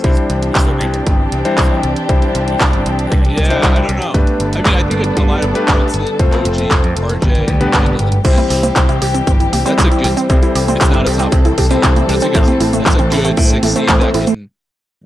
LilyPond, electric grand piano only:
\new Staff \with { instrumentName = "Electric grand piano" } { \time 4/4 \key c \major \tempo 4 = 117 <g d' e' c''>2~ <g d' e' c''>8. <g d' e' c''>8. r8 | <g d' e' c''>2~ <g d' e' c''>8. <g d' e' c''>8. r8 | <a d' g' b'>2~ <a d' g' b'>8. <a d' g' b'>8. r8 | <a c' f' c''>2 r8. <g b d' b'>8. r8 |
<g c' e' c''>2~ <g c' e' c''>8. <g c' e' c''>4~ <g c' e' c''>16 | <g c' e' c''>2~ <g c' e' c''>8. <g c' e' c''>4~ <g c' e' c''>16 | <a c' e' c''>2~ <a c' e' c''>8. <a c' e' c''>4~ <a c' e' c''>16 | }